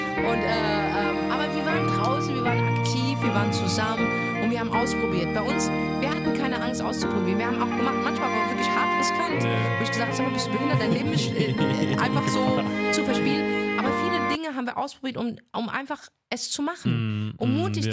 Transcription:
Already playing: C2 D2 C3 G3 D4 D#4 F4 G4 C5 D5 G5 D6
0.15 D#2 D#3 G3 D#4 F4 A#4 F5 D#6
0.22 D#4
0.56 G3
0.94 D#3 G3 D#4 F4 A#4
1.03 F4
1.13 D#4
1.70 A#1 F3 G3 D#4 F4 G4 A#4
2.43 A#1 A#2 F3 A#3 D4 A#4 D5 F5 D6
2.47 A#4
3.22 F3 A#3 D4 G#4 A#4
3.97 D2 F3 A#3 D4 G4 A#4
4.35 F4
4.73 D#2 D#3 G3 A#3 D#4 G4 A#4 D#5 G5 D#6
5.11 D#3
5.49 G3 A#3 D#4 F4 A#4
6.25 F2 G3 A#3 D#4 A#4
6.99 G1 G2 F3 G3 A#3 D4 A#4 D5 G5 D6
7.42 A#3
7.72 G#4
7.77 G3 A#3 D4 G4 A#4
8.18 F4
8.54 G3 A#3 D4 F4 G4
8.93 G3
9.28 A#1 A#2 F3 C#4 F4 A#4 C5 F5 C6
9.34 C#4
10.07 C#3 F3 C4 G#4
10.48 C4
10.82 F3 G#3 C4 C#4 A#4
10.87 A#3
11.58 G#1 G#2 G#3 C4 D#4 A#4 D#5 G#5
11.98 C4
12.33 G#3 C4 D#4 G#4
12.73 G#4
13.09 G#3 C4 D#4 G#4 A#4
13.85 G1 G2 G3 A#3 D4 F4 A#4 D5 G5 D6

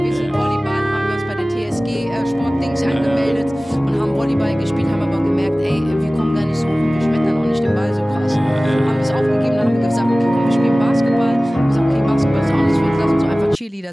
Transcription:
Already playing: C#2 F4 F5
0.00 D#4
0.33 G#2 G#4 D#5
0.66 F4 G4
1.02 G#3
1.37 F4
1.72 A#1 C#3 C#4 F4 A#4
1.88 C#5
1.95 A#4
2.05 A#5
2.17 C#4
2.23 A#4
2.39 F2 A#5
2.55 F5
2.62 C#4
2.72 A#4
2.83 F2
3.05 C#4 C#5
3.21 A#4
3.27 A#4
3.38 F5
3.49 C#4
3.54 F5
3.71 C#2 E3 C#4 E4 G#4
3.87 E4
3.92 G#4
4.03 C#5
4.14 C#4
4.20 C#4
4.35 G#2 C#5
4.54 G#4
4.58 C#4
4.70 C#4
4.80 G#2
5.01 C#4 E4
5.19 C#4
5.24 G#4
5.36 G#4
5.47 C#4
5.53 G#4
5.68 D#2 D#3 A#3 D#4 F4 G4
5.86 G4
5.91 G4
6.02 D#5
6.13 A#3
6.19 D#4
6.35 A#2 D#5
6.51 A#4
6.58 A#3
6.68 D#4
6.79 A#2
7.00 A#3 G4
7.16 D#4
7.23 G4
7.33 A#4
7.45 A#3 A#4
7.65 G#2 C3 C4 D#4 G#4
7.82 C5
7.88 G#4
7.99 G#5
8.10 C4
8.15 G#4
8.32 D#3 G#5
8.48 D#5
8.54 C4
8.64 G#4
8.76 D#3
8.96 C4 C5
9.13 G#4
9.18 G#4
9.29 D#5
9.40 C4
9.44 D#5
9.61 A#2 C#3 C#4 F4 A#4
9.76 C#5
9.82 F4
9.93 A#5
10.04 A#3
10.09 A#4
10.25 F3 A#5
10.41 F5
10.48 A#3
10.57 A#4
10.69 F3
10.90 A#3 C#5
11.06 A#4
11.13 F4
11.22 F5
11.34 A#3
11.39 F5
11.55 C#2 E3 C#4 E4 G#4
11.72 E4
11.77 E4
11.88 C#5
11.99 G#3
12.05 C#4
12.21 G#2 C#5
12.38 G#4
12.43 G#3
12.54 C#4
12.64 G#2
12.86 G#3 E4
13.04 C#4
13.08 E4
13.20 G#4
13.30 G#3
13.37 G#4
13.52 D#2

